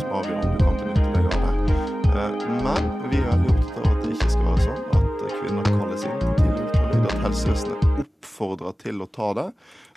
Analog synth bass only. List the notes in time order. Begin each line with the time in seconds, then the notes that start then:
0.43 F1
0.59 F1
1.15 F2
1.32 F1
2.60 D#1
2.76 D#1
3.12 F1
3.32 F2
3.48 A#1
4.04 A#2
4.21 A#1
4.93 G#1
5.49 G#2
5.65 G#2
6.21 A#1
6.38 A#1
6.93 A#2
7.10 A#1